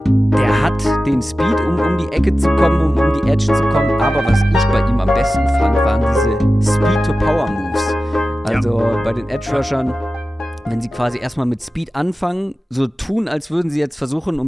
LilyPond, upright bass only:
\new Staff \with { instrumentName = "Upright bass" } { \clef bass \time 4/4 \key aes \major \tempo 4 = 113 aes,,2 ees,2 | des,2 aes,,2 | g,,2 des,2 | aes,,2 ees,2 |
aes,,2 ees,8 ees,4. | f,,2 c,8 c,4. | }